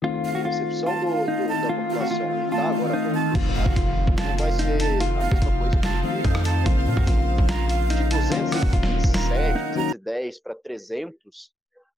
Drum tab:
CC |----------------|----------------|x---------------|----------------|
HH |----------------|----------------|x---x---x-x-x-x-|x---x---x---x-x-|
SD |----------------|----------------|--------o-------|--------o----r--|
BD |----------------|----------------|o--oo--o--------|---oo--o----o---|

CC |----------------|----------------|
HH |x---x---x-x-x-x-|x-o-x---x-------|
SD |--------o-------|--r--o--o-------|
BD |o--oo--o--------|---oo--o--------|